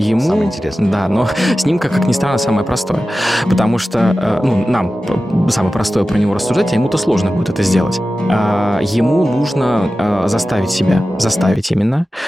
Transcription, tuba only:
X:1
M:2/4
L:1/8
Q:1/4=114
K:C#dor
V:1 name="Tuba" clef=bass
z4 | z4 | z4 | z4 |
E,,2 B,,,2 | G,,,2 G,,2 | C,,2 C,,2 | D,,2 A,,, G,,, |
G,,,2 B,,,2 | C,,2 C,,2 | F,,2 C,,2 |]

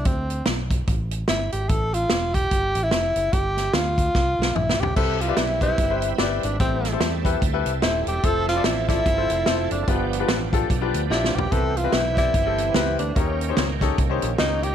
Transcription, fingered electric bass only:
X:1
M:4/4
L:1/8
Q:"Swing" 1/4=147
K:C
V:1 name="Fingered electric bass" clef=bass
D,,2 B,,,2 A,,,2 G,,, _A,,, | A,,,2 E,,,2 G,,, A,,, F,,, ^F,,, | G,,,2 D,,2 C,, B,,, _B,,, =B,,, | C,,2 B,,,2 G,,,2 G,,, _A,,, |
A,,,2 E,,2 D,, C,, _E,,, =E,,, | F,,,2 A,,,2 G,,, F,,, F,,, ^F,,, | G,,,2 A,,,2 B,,, D,, _B,,, =B,,, | C,,2 B,,,2 G,,,2 _D,, =D,, |
_E,,2 _D,,2 C,, _B,,, D,,2 |]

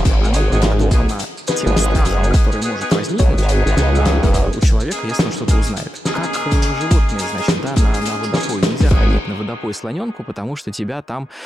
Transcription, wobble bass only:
X:1
M:4/4
L:1/16
Q:"Swing 16ths" 1/4=105
K:G#m
V:1 name="Wobble bass" clef=bass
G,,,3 G,,,3 B,,, z4 G,,,3 F,,,2 | z6 B,,, G,,,2 G,,, C,,3 F,,,2 z | z16 | z12 z2 G,,,2 |
z16 |]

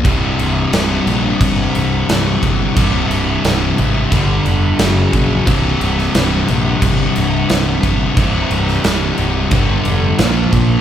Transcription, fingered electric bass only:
X:1
M:4/4
L:1/8
Q:1/4=89
K:Gphr
V:1 name="Fingered electric bass" clef=bass
C,,, C,,, C,,, B,,, G,,, C,,, C,,, G,,, | C,,, C,,, C,,, A,,, G,,, F,,, ^F,,, B,,, | C,,, C,,, C,,, B,,, G,,, C,,, C,,, G,,, | C,,, C,,, C,,, C,,, G,,, F,,, B,,, B,,, |]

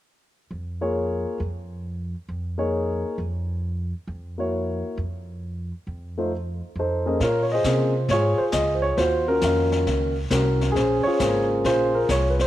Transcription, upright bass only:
X:1
M:4/4
L:1/8
Q:"Swing" 1/4=135
K:Bbm
V:1 name="Upright bass" clef=bass
z2 F,,3 z F,,2- | F,, z F,,3 z F,,2- | F,, z F,,3 z F,,2- | F,, z F,,3 z F,,2 |
B,,2 C,2 A,, z D,,2 | E,,2 F,,2 D,,2 C,,2 | B,,, z A,,,2 B,,,2 C,,2 |]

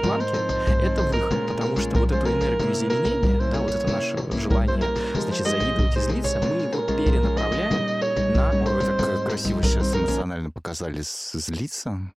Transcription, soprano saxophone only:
X:1
M:4/4
L:1/16
Q:1/4=94
K:Fm
V:1 name="Soprano saxophone"
B c4- c c B4- B B c B2- | B2 B3 c d4 z2 B c B2- | B c e3 c2 d3 B4 e2- | e2 d4 c4 z2 B c B2 |]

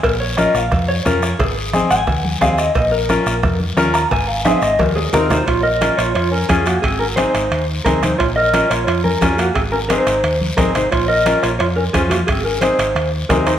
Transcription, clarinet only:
X:1
M:4/4
L:1/8
Q:1/4=176
K:Bbm
V:1 name="Clarinet"
z8 | z8 | z8 | z6 E E |
F B2 F F D D B, | C D E3 z E E | F B2 F F D D B, | C D E3 z E E |
F B2 F F D D B, | C D E3 z E E |]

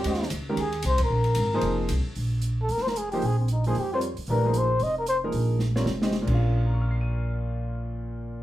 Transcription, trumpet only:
X:1
M:4/4
L:1/8
Q:"Swing" 1/4=227
K:Bbdor
V:1 name="Trumpet"
G2 z2 A2 c B- | B6 z2 | z3 =A (3B c B _A G | A C E A G c z2 |
B2 c2 e B c z | z8 | z8 | z8 |]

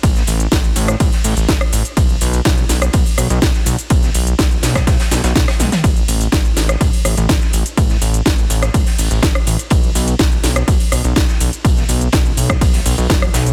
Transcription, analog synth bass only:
X:1
M:4/4
L:1/16
Q:1/4=124
K:Bphr
V:1 name="Analog synth bass" clef=bass
A,,,2 A,,,2 A,,,2 A,,,2 A,,, z A,,, A,,, A,,, z A,,, z | B,,,2 B,,,2 B,,,2 B,,,2 B,,, z B,,, B,,, B,,, z B,,, z | B,,,2 B,,,2 B,,,2 B,,,2 B,,, z B,,, B,,, B,,, z B,,, z | A,,,2 A,,,2 A,,,2 A,,,2 A,,, z A,,, A,,, A,,, z A,,, z |
A,,,2 A,,,2 A,,,2 A,,,2 A,,, z A,,, A,,, A,,, z A,,, z | B,,,2 B,,,2 B,,,2 B,,,2 B,,, z B,,, B,,, B,,, z B,,, z | B,,,2 B,,,2 B,,,2 B,,,2 B,,,2 B,,, B,,, F,,,2 B,,,2 |]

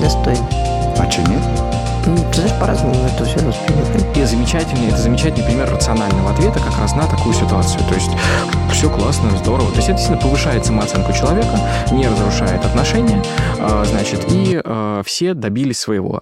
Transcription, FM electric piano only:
X:1
M:4/4
L:1/16
Q:"Swing 16ths" 1/4=99
K:Bb
V:1 name="FM electric piano"
[B,FGcd]8- [B,FGcd]2 [B,FGcd]6 | [B,Befg]8- [B,Befg]2 z [B,Bdefg]4- [B,Bdefg] | [C,G,EBcf]8- [C,G,EBcf]2 [C,G,Bdef]4 z2 | [F,FGBe]8- [F,FGBe]2 [F,FGBe]6 |
[B,FGcd]8- [B,FGcd]2 [B,FGcd]6 | [B,Befg]8 z2 [B,FAcd]6 |]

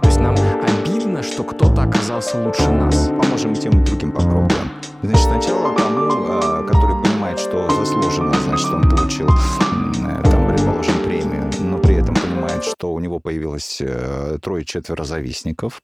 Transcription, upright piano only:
X:1
M:4/4
L:1/16
Q:"Swing 16ths" 1/4=94
K:Gm
V:1 name="Upright piano"
z16 | z16 | b3 c' d' d' c'2 d'2 b2 z4 | c'3 d' e' e' d'2 e'2 c'2 d'2 z2 |
z16 |]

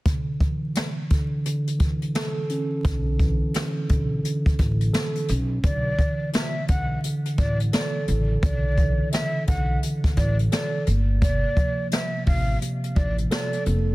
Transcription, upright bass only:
X:1
M:4/4
L:1/8
Q:"Swing 16ths" 1/4=86
K:Bm
V:1 name="Upright bass" clef=bass
z8 | B,,,2 z B,,, z A,,, z B,,, | B,,, z2 B,,, z A,,, z A,,, | B,,,2 z B,,, z A,,, z G,,,- |
G,,, z2 A,,, z A,,, z =F,,, |]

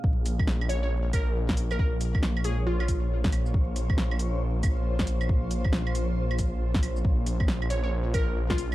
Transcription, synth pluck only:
X:1
M:4/4
L:1/16
Q:"Swing 16ths" 1/4=137
K:Db
V:1 name="Synth pluck"
z6 d d z2 B2 z3 B | B z4 z A2 F F z6 | z16 | z16 |
z6 d d z2 B2 z F2 z |]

